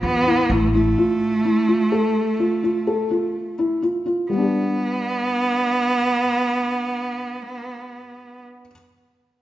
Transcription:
0, 0, Header, 1, 4, 480
1, 0, Start_track
1, 0, Tempo, 473560
1, 984, Time_signature, 7, 2, 24, 8
1, 3387, Tempo, 480384
1, 9451, End_track
2, 0, Start_track
2, 0, Title_t, "Felt piano"
2, 0, Program_c, 0, 0
2, 0, Note_on_c, 0, 65, 73
2, 216, Note_off_c, 0, 65, 0
2, 270, Note_on_c, 0, 64, 71
2, 479, Note_off_c, 0, 64, 0
2, 517, Note_on_c, 0, 64, 67
2, 723, Note_off_c, 0, 64, 0
2, 753, Note_on_c, 0, 64, 66
2, 960, Note_off_c, 0, 64, 0
2, 991, Note_on_c, 0, 65, 73
2, 1410, Note_off_c, 0, 65, 0
2, 1468, Note_on_c, 0, 64, 67
2, 1677, Note_off_c, 0, 64, 0
2, 1702, Note_on_c, 0, 65, 62
2, 1914, Note_off_c, 0, 65, 0
2, 1945, Note_on_c, 0, 69, 68
2, 2368, Note_off_c, 0, 69, 0
2, 2425, Note_on_c, 0, 65, 69
2, 2636, Note_off_c, 0, 65, 0
2, 2668, Note_on_c, 0, 65, 68
2, 2878, Note_off_c, 0, 65, 0
2, 2912, Note_on_c, 0, 69, 59
2, 3122, Note_off_c, 0, 69, 0
2, 3148, Note_on_c, 0, 65, 66
2, 3571, Note_off_c, 0, 65, 0
2, 3631, Note_on_c, 0, 64, 70
2, 3839, Note_off_c, 0, 64, 0
2, 3868, Note_on_c, 0, 65, 63
2, 4078, Note_off_c, 0, 65, 0
2, 4102, Note_on_c, 0, 65, 66
2, 4315, Note_off_c, 0, 65, 0
2, 4340, Note_on_c, 0, 55, 54
2, 4381, Note_on_c, 0, 59, 60
2, 4422, Note_on_c, 0, 62, 55
2, 4463, Note_on_c, 0, 67, 60
2, 8649, Note_off_c, 0, 55, 0
2, 8691, Note_off_c, 0, 59, 0
2, 8732, Note_off_c, 0, 62, 0
2, 8772, Note_off_c, 0, 67, 0
2, 9451, End_track
3, 0, Start_track
3, 0, Title_t, "Cello"
3, 0, Program_c, 1, 42
3, 40, Note_on_c, 1, 59, 94
3, 509, Note_on_c, 1, 57, 86
3, 524, Note_off_c, 1, 59, 0
3, 734, Note_off_c, 1, 57, 0
3, 740, Note_on_c, 1, 57, 96
3, 3823, Note_off_c, 1, 57, 0
3, 4339, Note_on_c, 1, 59, 92
3, 8462, Note_off_c, 1, 59, 0
3, 9451, End_track
4, 0, Start_track
4, 0, Title_t, "Upright bass"
4, 0, Program_c, 2, 32
4, 27, Note_on_c, 2, 40, 82
4, 247, Note_off_c, 2, 40, 0
4, 503, Note_on_c, 2, 33, 83
4, 943, Note_off_c, 2, 33, 0
4, 9451, End_track
0, 0, End_of_file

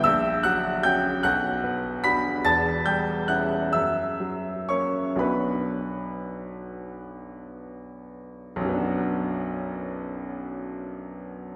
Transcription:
0, 0, Header, 1, 2, 480
1, 0, Start_track
1, 0, Key_signature, 2, "minor"
1, 0, Tempo, 803213
1, 23, Time_signature, 6, 3, 24, 8
1, 1464, Tempo, 852273
1, 1944, Tempo, 910470
1, 2424, Tempo, 1011804
1, 2904, Tempo, 1086957
1, 3384, Tempo, 1125704
1, 4344, Tempo, 1013514
1, 5763, End_track
2, 0, Start_track
2, 0, Title_t, "Upright piano"
2, 0, Program_c, 0, 0
2, 0, Control_c, 0, 64, 127
2, 22, Note_on_c, 0, 88, 112
2, 28, Note_on_c, 0, 34, 79
2, 31, Note_on_c, 0, 76, 82
2, 33, Control_c, 0, 64, 0
2, 128, Control_c, 0, 64, 127
2, 246, Note_off_c, 0, 76, 0
2, 258, Note_off_c, 0, 88, 0
2, 260, Note_on_c, 0, 90, 109
2, 267, Note_on_c, 0, 78, 84
2, 268, Note_on_c, 0, 54, 62
2, 484, Note_off_c, 0, 78, 0
2, 497, Note_off_c, 0, 90, 0
2, 499, Note_on_c, 0, 91, 104
2, 506, Note_on_c, 0, 61, 56
2, 509, Note_on_c, 0, 79, 78
2, 511, Note_on_c, 0, 66, 61
2, 644, Note_off_c, 0, 54, 0
2, 716, Note_off_c, 0, 34, 0
2, 716, Note_off_c, 0, 61, 0
2, 719, Note_off_c, 0, 66, 0
2, 724, Note_off_c, 0, 79, 0
2, 735, Note_off_c, 0, 91, 0
2, 737, Note_on_c, 0, 90, 104
2, 742, Note_on_c, 0, 35, 72
2, 742, Note_on_c, 0, 78, 78
2, 743, Control_c, 0, 64, 0
2, 831, Control_c, 0, 64, 127
2, 980, Note_on_c, 0, 59, 60
2, 1198, Note_off_c, 0, 78, 0
2, 1217, Note_on_c, 0, 95, 115
2, 1219, Note_off_c, 0, 90, 0
2, 1221, Note_on_c, 0, 83, 93
2, 1224, Note_on_c, 0, 62, 57
2, 1224, Note_on_c, 0, 66, 69
2, 1367, Note_off_c, 0, 59, 0
2, 1442, Note_off_c, 0, 66, 0
2, 1443, Note_off_c, 0, 62, 0
2, 1446, Note_off_c, 0, 35, 0
2, 1448, Note_off_c, 0, 83, 0
2, 1459, Note_on_c, 0, 28, 73
2, 1462, Note_on_c, 0, 93, 109
2, 1463, Note_off_c, 0, 95, 0
2, 1464, Note_on_c, 0, 40, 73
2, 1467, Note_on_c, 0, 81, 92
2, 1473, Control_c, 0, 64, 0
2, 1578, Control_c, 0, 64, 127
2, 1685, Note_off_c, 0, 81, 0
2, 1693, Note_on_c, 0, 91, 86
2, 1698, Note_on_c, 0, 55, 54
2, 1699, Note_off_c, 0, 93, 0
2, 1699, Note_on_c, 0, 79, 61
2, 1926, Note_off_c, 0, 79, 0
2, 1931, Note_on_c, 0, 90, 87
2, 1935, Note_on_c, 0, 78, 68
2, 1936, Note_on_c, 0, 64, 53
2, 1939, Note_on_c, 0, 61, 51
2, 1940, Note_off_c, 0, 91, 0
2, 2083, Note_off_c, 0, 55, 0
2, 2155, Note_off_c, 0, 64, 0
2, 2156, Note_off_c, 0, 28, 0
2, 2156, Note_off_c, 0, 61, 0
2, 2158, Note_off_c, 0, 78, 0
2, 2159, Note_off_c, 0, 40, 0
2, 2168, Note_on_c, 0, 88, 90
2, 2174, Note_off_c, 0, 90, 0
2, 2175, Note_on_c, 0, 76, 67
2, 2176, Note_on_c, 0, 42, 60
2, 2189, Control_c, 0, 64, 0
2, 2271, Control_c, 0, 64, 127
2, 2418, Note_on_c, 0, 54, 49
2, 2635, Note_off_c, 0, 76, 0
2, 2649, Note_on_c, 0, 85, 89
2, 2651, Note_off_c, 0, 88, 0
2, 2654, Note_on_c, 0, 61, 54
2, 2655, Note_on_c, 0, 58, 50
2, 2655, Note_on_c, 0, 73, 62
2, 2800, Note_off_c, 0, 54, 0
2, 2872, Note_on_c, 0, 35, 56
2, 2878, Note_on_c, 0, 54, 44
2, 2883, Note_off_c, 0, 42, 0
2, 2883, Note_off_c, 0, 61, 0
2, 2883, Note_on_c, 0, 59, 44
2, 2884, Note_off_c, 0, 58, 0
2, 2885, Note_off_c, 0, 73, 0
2, 2888, Note_on_c, 0, 83, 74
2, 2892, Note_on_c, 0, 62, 45
2, 2895, Note_on_c, 0, 71, 58
2, 2900, Note_off_c, 0, 85, 0
2, 2914, Control_c, 0, 64, 0
2, 2992, Control_c, 0, 64, 127
2, 3601, Note_off_c, 0, 71, 0
2, 3615, Note_off_c, 0, 83, 0
2, 4312, Note_off_c, 0, 35, 0
2, 4315, Note_off_c, 0, 54, 0
2, 4317, Note_off_c, 0, 59, 0
2, 4321, Note_off_c, 0, 62, 0
2, 4344, Note_on_c, 0, 35, 72
2, 4354, Control_c, 0, 64, 0
2, 4363, Note_on_c, 0, 42, 60
2, 4383, Note_on_c, 0, 54, 55
2, 4403, Note_on_c, 0, 59, 59
2, 4423, Note_on_c, 0, 62, 61
2, 4440, Control_c, 0, 64, 127
2, 4444, Note_on_c, 0, 66, 62
2, 5763, Note_off_c, 0, 35, 0
2, 5763, Note_off_c, 0, 42, 0
2, 5763, Note_off_c, 0, 54, 0
2, 5763, Note_off_c, 0, 59, 0
2, 5763, Note_off_c, 0, 62, 0
2, 5763, Note_off_c, 0, 66, 0
2, 5763, End_track
0, 0, End_of_file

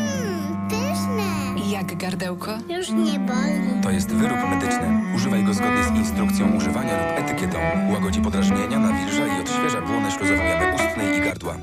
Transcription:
0, 0, Header, 1, 2, 480
1, 0, Start_track
1, 0, Tempo, 807537
1, 27, Time_signature, 4, 2, 24, 8
1, 1947, Tempo, 782269
1, 3867, Tempo, 767263
1, 5787, Tempo, 749064
1, 6960, End_track
2, 0, Start_track
2, 0, Title_t, "Cello"
2, 0, Program_c, 0, 42
2, 30, Note_on_c, 0, 43, 60
2, 1468, Note_off_c, 0, 43, 0
2, 1706, Note_on_c, 0, 57, 67
2, 1819, Note_off_c, 0, 57, 0
2, 1827, Note_on_c, 0, 55, 55
2, 1939, Note_on_c, 0, 38, 49
2, 1941, Note_on_c, 0, 54, 68
2, 1945, Note_off_c, 0, 55, 0
2, 2166, Note_off_c, 0, 38, 0
2, 2180, Note_on_c, 0, 55, 65
2, 2184, Note_off_c, 0, 54, 0
2, 2423, Note_on_c, 0, 57, 72
2, 2424, Note_off_c, 0, 55, 0
2, 2538, Note_on_c, 0, 59, 67
2, 2543, Note_off_c, 0, 57, 0
2, 2653, Note_on_c, 0, 61, 70
2, 2663, Note_off_c, 0, 59, 0
2, 2780, Note_off_c, 0, 61, 0
2, 2786, Note_on_c, 0, 59, 65
2, 2902, Note_on_c, 0, 57, 74
2, 2903, Note_off_c, 0, 59, 0
2, 3018, Note_on_c, 0, 54, 65
2, 3019, Note_off_c, 0, 57, 0
2, 3136, Note_off_c, 0, 54, 0
2, 3138, Note_on_c, 0, 55, 73
2, 3367, Note_on_c, 0, 59, 84
2, 3375, Note_off_c, 0, 55, 0
2, 3529, Note_off_c, 0, 59, 0
2, 3530, Note_on_c, 0, 57, 70
2, 3689, Note_on_c, 0, 55, 71
2, 3697, Note_off_c, 0, 57, 0
2, 3856, Note_off_c, 0, 55, 0
2, 3856, Note_on_c, 0, 38, 73
2, 3983, Note_off_c, 0, 38, 0
2, 3984, Note_on_c, 0, 50, 55
2, 4105, Note_off_c, 0, 50, 0
2, 4108, Note_on_c, 0, 52, 69
2, 4341, Note_off_c, 0, 52, 0
2, 4353, Note_on_c, 0, 50, 72
2, 4469, Note_off_c, 0, 50, 0
2, 4472, Note_on_c, 0, 54, 70
2, 4578, Note_on_c, 0, 52, 77
2, 4589, Note_off_c, 0, 54, 0
2, 4697, Note_on_c, 0, 55, 67
2, 4700, Note_off_c, 0, 52, 0
2, 4812, Note_on_c, 0, 54, 74
2, 4822, Note_off_c, 0, 55, 0
2, 4935, Note_on_c, 0, 57, 65
2, 4939, Note_off_c, 0, 54, 0
2, 4985, Note_off_c, 0, 57, 0
2, 5063, Note_on_c, 0, 55, 78
2, 5179, Note_on_c, 0, 59, 77
2, 5182, Note_off_c, 0, 55, 0
2, 5303, Note_off_c, 0, 59, 0
2, 5305, Note_on_c, 0, 57, 80
2, 5423, Note_off_c, 0, 57, 0
2, 5429, Note_on_c, 0, 61, 70
2, 5548, Note_off_c, 0, 61, 0
2, 5556, Note_on_c, 0, 62, 79
2, 5666, Note_on_c, 0, 61, 74
2, 5669, Note_off_c, 0, 62, 0
2, 5714, Note_off_c, 0, 61, 0
2, 5783, Note_on_c, 0, 59, 75
2, 6023, Note_off_c, 0, 59, 0
2, 6025, Note_on_c, 0, 61, 72
2, 6264, Note_off_c, 0, 61, 0
2, 6267, Note_on_c, 0, 62, 80
2, 6386, Note_off_c, 0, 62, 0
2, 6387, Note_on_c, 0, 64, 72
2, 6505, Note_off_c, 0, 64, 0
2, 6510, Note_on_c, 0, 66, 85
2, 6557, Note_off_c, 0, 66, 0
2, 6629, Note_on_c, 0, 64, 71
2, 6676, Note_off_c, 0, 64, 0
2, 6746, Note_on_c, 0, 62, 81
2, 6960, Note_off_c, 0, 62, 0
2, 6960, End_track
0, 0, End_of_file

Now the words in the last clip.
Mmm, pyszne. Jak gardełko? Już nie boli. To jest wyrób medyczny. Używaj go zgodnie z instrukcją używania lub etykietą. Łagodzi podrażnienia, nawilża i odświeża błonę śluzową jamy ustnej i gardła.